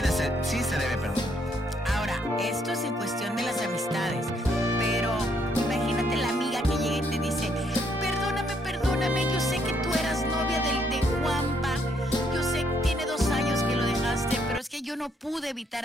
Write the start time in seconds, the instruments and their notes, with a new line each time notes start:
Already playing: tonewheel organ C5 D#6
0.02 fingered electric bass F1, grand piano C4 F4, tonewheel organ F5 A5, kick, closed hi-hat, tambourine
0.07 horn section C4 D#4 G4, grand piano A4 D#5
0.42 closed hi-hat, tambourine
0.79 closed hi-hat, tambourine
1.15 fingered electric bass F1, horn section C4 D#4, snare, closed hi-hat, tambourine
1.19 horn section A4
1.52 fingered electric bass G#1, closed hi-hat
1.74 horn section A#4
1.88 fingered electric bass A1, kick, closed hi-hat
1.93 horn section C5
2.23 grand piano A#2 A#3 F4, tonewheel organ A#3 F5 D6
2.27 horn section D4 F4 A4, grand piano D5 A5
2.66 horn section A4
3.04 horn section A#4
3.37 horn section F4 A4, snare
3.41 horn section C5
3.56 snare
3.91 mid tom
4.09 mid tom
4.28 floor tom
4.45 fingered electric bass A#1, grand piano A#2 A#3 D4 F4 G4 C#5, tonewheel organ A#3 F5 G5 D6, horn section F4 G4, kick, crash, tambourine
4.49 horn section D5
4.54 grand piano D5
4.83 closed hi-hat, tambourine
5.19 fingered electric bass G1, horn section A#4, snare, closed hi-hat, tambourine
5.55 fingered electric bass D2, grand piano D3 A#3 D4 F4 G#4 C#5, horn section F4 G#4, tonewheel organ F5 G#5, snare, closed hi-hat, tambourine
5.65 grand piano D5
5.91 closed hi-hat
6.28 closed hi-hat
6.62 fingered electric bass D#2, grand piano D#3 A#3 D4, tonewheel organ D5 G5, kick, closed hi-hat, tambourine
6.66 horn section A#3 D4 G4, grand piano G4 D5
7.02 closed hi-hat, tambourine
7.37 fingered electric bass A#1, snare, closed hi-hat, tambourine
7.74 horn section A#3 D4 G4, snare, closed hi-hat, tambourine
8.11 closed hi-hat
8.48 closed hi-hat
8.80 fingered electric bass C2, grand piano C3 A#3 C4 D4, tonewheel organ D#5 G5 C6, kick, closed hi-hat
8.85 horn section D#4 G4 C5, grand piano G4 C5, tambourine
8.90 grand piano D#4
9.21 closed hi-hat, tambourine
9.56 fingered electric bass A1, closed hi-hat, tambourine
9.62 horn section A4
9.92 horn section A#3, snare, closed hi-hat, tambourine
9.97 horn section D#4 G4
10.30 closed hi-hat
10.66 closed hi-hat
11.01 fingered electric bass F1, horn section A#3 C4, grand piano C4 F4 A4, tonewheel organ A#4 C5 F5, kick, closed hi-hat, tambourine
11.06 horn section F4
11.11 grand piano A#4
11.39 closed hi-hat, tambourine
11.75 fingered electric bass C2, closed hi-hat, tambourine
12.11 fingered electric bass F1, grand piano C4 F4 A4, horn section C4, tonewheel organ A4, snare, closed hi-hat, tambourine
12.15 horn section A3 F4
12.48 closed hi-hat
12.85 kick, closed hi-hat
13.18 fingered electric bass A#1, grand piano A#2 G3 A#3 D4, tonewheel organ A#3 G5 D6, kick, closed hi-hat, tambourine
13.24 grand piano F4 G4, horn section F4 G4 D5
13.58 closed hi-hat, tambourine
13.95 fingered electric bass G1, horn section A#4, snare, closed hi-hat, tambourine
14.30 horn section D4 F4 A4, snare, closed hi-hat, tambourine